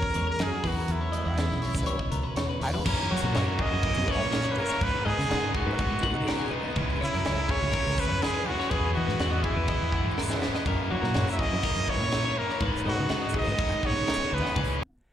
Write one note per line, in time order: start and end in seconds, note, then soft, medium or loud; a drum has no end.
0.00 0.17 F#3 medium
0.00 0.88 C#4 medium
0.00 0.26 A#4 loud
0.00 0.63 A#4 medium
0.00 0.15 A#4 medium
0.00 kick medium
0.14 0.27 E2 medium
0.14 0.40 G#3 medium
0.14 0.27 C#5 medium
0.14 closed hi-hat medium
0.27 0.40 A#4 medium
0.27 0.44 A#4 medium
0.39 0.51 F#2 medium
0.39 0.65 F#3 medium
0.39 0.50 G#4 medium
0.39 0.69 G#4 medium
0.39 snare loud
0.39 closed hi-hat medium
0.50 0.64 F#4 medium
0.63 0.76 E2 medium
0.63 2.58 E3 medium
0.63 0.76 B4 medium
0.63 kick medium
0.63 open hi-hat medium
0.68 0.94 F#4 medium
0.76 1.01 A#4 medium
0.88 1.22 E2 medium
0.88 1.01 B3 medium
0.88 closed hi-hat medium
0.92 2.38 E4 medium
1.01 1.13 C#4 medium
1.01 1.12 C#5 medium
1.12 2.58 G#3 medium
1.12 1.25 B3 medium
1.12 1.25 D#5 medium
1.12 closed hi-hat medium
1.25 1.48 E2 medium
1.25 1.38 C#4 soft
1.25 1.37 F#5 medium
1.37 1.50 B3 medium
1.37 1.62 D#5 medium
1.37 snare loud
1.37 closed hi-hat medium
1.50 1.62 B1 medium
1.50 1.87 C#4 soft
1.50 snare soft
1.62 1.74 C#5 medium
1.62 snare soft
1.62 open hi-hat medium
1.74 1.97 C#2 loud
1.74 1.86 B4 medium
1.74 kick medium
1.74 snare soft
1.86 2.58 B2 medium
1.86 2.12 C#4 medium
1.86 1.99 C#5 medium
1.86 closed hi-hat medium
1.99 2.11 D#5 medium
1.99 kick medium
2.12 2.23 C#2 medium
2.12 2.23 B3 medium
2.12 2.24 A#4 medium
2.12 closed hi-hat medium
2.23 2.61 C#4 soft
2.23 2.36 B4 medium
2.36 2.48 E2 loud
2.36 2.58 F#4 medium
2.36 2.49 C#5 medium
2.36 snare loud
2.36 closed hi-hat medium
2.49 2.62 B4 medium
2.60 2.72 E2 medium
2.60 2.82 E3 medium
2.60 2.73 C#5 medium
2.60 open hi-hat medium
2.74 2.85 B4 medium
2.85 3.59 F#2 medium
2.85 3.08 F#2 medium
2.85 3.33 C#3 medium
2.85 3.34 E3 medium
2.85 3.35 A#3 loud
2.85 3.36 C#4 loud
2.85 3.10 A#4 medium
2.85 kick loud
2.85 crash loud
2.85 crash medium
3.11 3.22 F#3 medium
3.11 3.63 F#4 medium
3.11 3.22 C#5 medium
3.23 3.34 A#2 medium
3.23 3.35 A#4 medium
3.23 snare soft
3.34 3.57 F#2 loud
3.34 3.83 C#3 medium
3.34 3.60 E3 medium
3.34 3.60 A#3 medium
3.34 3.58 C#4 medium
3.34 3.46 C#5 medium
3.34 snare loud
3.34 crash medium
3.46 3.59 A#4 medium
3.59 3.84 E3 medium
3.59 3.84 A#3 medium
3.59 3.85 C#4 medium
3.59 3.71 G#4 medium
3.59 4.12 D#5 loud
3.59 kick medium
3.71 3.83 F#2 loud
3.71 3.84 F#4 medium
3.83 4.32 F#2 medium
3.83 4.33 C#3 loud
3.83 4.09 E3 loud
3.83 4.09 A#3 loud
3.83 4.07 C#4 loud
3.83 4.08 A#4 medium
3.83 kick loud
3.83 crash medium
3.98 4.22 F#2 medium
4.08 4.58 E3 medium
4.08 4.57 A#3 medium
4.08 4.56 C#4 medium
4.08 4.20 B4 medium
4.08 4.53 C#5 loud
4.08 kick medium
4.20 4.58 A#2 medium
4.20 4.32 C#5 medium
4.32 4.44 A#4 medium
4.32 snare loud
4.32 crash medium
4.44 4.57 C#5 medium
4.52 4.61 B4 medium
4.57 4.69 F#2 loud
4.57 4.81 E3 medium
4.57 4.80 A#3 medium
4.57 4.80 C#4 medium
4.57 4.69 A#4 medium
4.57 4.85 A#4 loud
4.69 4.81 C#5 medium
4.69 snare soft
4.80 5.54 G#2 medium
4.80 5.03 G#2 loud
4.80 5.29 D#3 medium
4.80 5.30 G#3 loud
4.80 5.31 B3 loud
4.80 5.30 D#4 loud
4.80 5.05 B4 loud
4.80 5.07 B4 loud
4.80 kick loud
4.80 crash medium
5.05 5.17 G#2 loud
5.05 5.55 G#4 loud
5.05 5.18 D#5 medium
5.18 5.29 C#3 loud
5.18 5.30 B4 medium
5.18 snare soft
5.30 5.52 G#2 loud
5.30 5.78 D#3 medium
5.30 5.56 G#3 medium
5.30 5.55 B3 medium
5.30 5.53 D#4 medium
5.30 5.42 F#5 medium
5.30 snare loud
5.30 crash medium
5.42 5.54 D#5 medium
5.54 5.80 G#3 medium
5.54 5.80 B3 medium
5.54 5.79 D#4 medium
5.54 6.49 F#4 medium
5.54 5.67 G#4 medium
5.54 kick loud
5.66 5.78 G#2 loud
5.66 5.79 B4 medium
5.79 6.27 G#2 loud
5.79 6.28 D#3 loud
5.79 6.05 G#3 loud
5.79 6.04 B3 loud
5.79 6.02 D#4 loud
5.79 6.03 D#5 loud
5.79 kick loud
5.79 crash medium
5.92 6.16 G#2 medium
6.03 6.54 G#3 medium
6.03 6.53 B3 medium
6.03 6.51 D#4 medium
6.03 6.15 F#5 medium
6.03 kick medium
6.15 6.52 C#3 medium
6.15 6.27 D#5 medium
6.27 6.39 A#4 medium
6.27 snare loud
6.27 crash medium
6.39 6.52 G#4 medium
6.51 6.63 G#2 medium
6.51 6.76 G#3 medium
6.51 6.77 B3 medium
6.51 6.75 D#4 medium
6.51 6.64 B4 medium
6.64 6.77 D#5 medium
6.76 6.98 C#2 loud
6.76 7.24 C#3 medium
6.76 7.25 G#3 loud
6.76 7.25 C#4 medium
6.76 7.27 E4 loud
6.76 7.01 B4 loud
6.76 kick loud
6.76 crash medium
7.01 7.13 C#3 loud
7.01 7.52 E4 loud
7.01 7.13 C#5 medium
7.13 7.25 F#2 loud
7.13 7.25 A#4 medium
7.13 snare soft
7.25 7.48 C#2 loud
7.25 7.73 C#3 medium
7.25 7.50 G#3 medium
7.25 7.48 C#4 loud
7.25 7.48 E4 loud
7.25 7.36 C#5 medium
7.25 snare loud
7.25 crash medium
7.37 7.49 A#4 medium
7.48 7.74 G#3 medium
7.48 7.75 C#4 medium
7.48 7.76 E4 medium
7.48 7.60 G#4 medium
7.48 8.01 C#5 loud
7.48 kick medium
7.60 7.73 C#2 loud
7.60 7.73 F#4 medium
7.72 8.23 C#3 loud
7.72 8.00 G#3 loud
7.72 7.96 A#4 loud
7.72 kick loud
7.72 crash medium
7.76 7.99 C#4 loud
7.76 7.98 E4 loud
7.87 8.11 C#2 loud
7.96 8.48 C#4 medium
7.96 8.47 E4 medium
7.96 8.09 B4 medium
7.96 8.24 B4 loud
7.96 kick medium
8.01 8.49 G#3 medium
8.09 8.47 F#2 medium
8.09 8.21 C#5 medium
8.21 8.49 G#4 loud
8.21 8.33 A#4 medium
8.21 snare loud
8.21 crash medium
8.33 8.46 B4 medium
8.46 8.58 C#2 medium
8.46 8.71 G#3 medium
8.46 8.71 C#4 medium
8.46 8.73 E4 medium
8.46 8.72 F#4 loud
8.46 8.59 G#4 medium
8.59 8.70 C#5 medium
8.59 snare soft
8.70 8.93 E2 medium
8.70 9.20 E3 loud
8.70 9.20 G#3 medium
8.70 9.20 B3 loud
8.70 9.22 E4 loud
8.70 8.94 G#4 loud
8.70 8.95 B4 medium
8.70 kick loud
8.70 crash medium
8.94 9.07 E3 medium
8.94 9.45 F#4 loud
8.94 9.08 D#5 medium
9.07 9.19 G#2 loud
9.07 9.20 B4 medium
9.07 snare soft
9.19 9.42 E2 medium
9.19 9.68 E3 medium
9.19 9.45 G#3 medium
9.19 9.44 B3 medium
9.19 9.43 E4 loud
9.19 9.31 F#5 medium
9.19 snare loud
9.19 crash medium
9.31 9.44 D#5 medium
9.43 9.68 G#3 medium
9.43 9.69 B3 medium
9.43 10.41 E4 medium
9.43 9.70 E4 medium
9.43 9.56 G#4 medium
9.43 kick loud
9.56 9.67 E2 loud
9.56 9.69 B4 medium
9.68 10.17 E3 medium
9.68 9.94 G#3 loud
9.68 9.93 B3 medium
9.68 9.91 E4 loud
9.68 9.93 D#5 medium
9.68 kick loud
9.68 crash medium
9.82 10.06 E2 medium
9.92 10.42 G#3 medium
9.92 10.41 B3 medium
9.92 10.39 E4 medium
9.92 10.07 F#5 medium
9.92 kick medium
10.06 10.42 G#2 medium
10.06 10.18 D#5 medium
10.18 10.30 A#4 medium
10.18 snare medium
10.30 10.43 G#4 medium
10.30 snare medium
10.40 10.53 E2 medium
10.40 10.66 G#3 medium
10.40 10.65 B3 medium
10.40 10.64 E4 medium
10.40 10.55 B4 medium
10.40 snare medium
10.55 10.67 D#5 medium
10.55 snare medium
10.65 11.39 F#2 medium
10.65 10.88 F#2 loud
10.65 11.13 C#3 loud
10.65 11.14 E3 loud
10.65 11.15 A#3 loud
10.65 11.16 E4 loud
10.65 10.90 A#4 medium
10.65 kick loud
10.65 crash medium
10.90 11.02 F#3 medium
10.90 11.29 F#4 loud
10.90 11.02 C#5 medium
11.02 11.14 A#2 loud
11.02 11.14 A#4 medium
11.02 snare soft
11.14 11.37 F#2 loud
11.14 11.62 C#3 medium
11.14 11.39 E3 medium
11.14 11.39 A#3 medium
11.14 11.37 E4 medium
11.14 11.27 C#5 medium
11.14 snare loud
11.14 crash medium
11.27 11.39 A#4 medium
11.32 11.41 E5 medium
11.39 11.63 E3 medium
11.39 11.64 A#3 medium
11.39 11.64 E4 medium
11.39 11.52 G#4 medium
11.39 11.91 D#5 loud
11.39 kick medium
11.52 11.63 F#2 loud
11.52 11.64 F#4 medium
11.63 12.12 F#2 loud
11.63 12.13 C#3 loud
11.63 11.89 E3 loud
11.63 11.88 A#3 loud
11.63 11.86 E4 loud
11.63 11.89 A#4 medium
11.63 kick loud
11.63 crash medium
11.76 12.01 F#2 loud
11.87 12.38 E3 medium
11.87 12.37 A#3 medium
11.87 12.36 E4 medium
11.87 12.01 B4 medium
11.87 12.40 C#5 loud
11.87 kick medium
12.01 12.38 A#2 medium
12.01 12.14 C#5 medium
12.12 12.25 A#4 medium
12.12 snare loud
12.12 crash medium
12.25 12.38 C#5 medium
12.37 12.49 F#2 medium
12.37 12.61 E3 medium
12.37 12.61 A#3 medium
12.37 12.60 E4 medium
12.37 12.62 A#4 medium
12.37 12.51 A#4 medium
12.49 12.62 C#5 medium
12.49 snare soft
12.60 12.83 G#2 loud
12.60 13.34 G#2 medium
12.60 13.08 D#3 medium
12.60 13.10 G#3 medium
12.60 13.11 B3 loud
12.60 13.11 D#4 loud
12.60 12.86 B4 loud
12.60 kick loud
12.60 crash medium
12.86 12.97 G#2 loud
12.86 13.32 F#4 loud
12.86 12.98 D#5 medium
12.98 13.10 C#3 loud
12.98 13.10 B4 medium
13.09 13.32 G#2 loud
13.09 13.59 D#3 medium
13.09 13.37 G#3 medium
13.09 13.36 B3 medium
13.09 13.34 D#4 loud
13.09 13.22 F#5 medium
13.09 snare loud
13.09 crash medium
13.22 13.34 D#5 medium
13.34 13.59 G#3 medium
13.34 13.59 B3 medium
13.34 13.60 D#4 medium
13.34 13.47 G#4 medium
13.34 kick medium
13.38 13.88 D#5 loud
13.47 13.58 G#2 loud
13.47 13.59 B4 medium
13.58 14.08 G#2 medium
13.58 14.08 D#3 loud
13.58 13.85 G#3 loud
13.58 13.84 B3 loud
13.58 13.83 D#4 loud
13.58 13.84 D#5 medium
13.58 kick loud
13.58 crash medium
13.72 13.96 G#2 medium
13.83 14.33 G#3 medium
13.83 14.32 B3 medium
13.83 14.30 D#4 medium
13.83 14.36 C#5 loud
13.83 13.96 F#5 medium
13.83 kick medium
13.96 14.34 C#3 medium
13.96 14.08 D#5 medium
14.07 14.19 A#4 medium
14.07 snare loud
14.07 crash medium
14.19 14.30 G#4 medium
14.30 14.43 D#2 medium
14.30 14.55 G#3 medium
14.30 14.56 B3 medium
14.30 14.55 D#4 medium
14.30 14.43 B4 medium
14.30 14.58 B4 medium
14.44 14.55 D#5 medium
14.44 snare soft
14.55 14.78 C#2 loud
14.55 14.83 C#3 loud
14.55 14.83 E3 loud
14.55 14.83 G#3 loud
14.55 14.83 C#4 loud
14.55 14.80 B4 loud
14.55 kick loud
14.55 crash medium
14.80 14.83 C#5 medium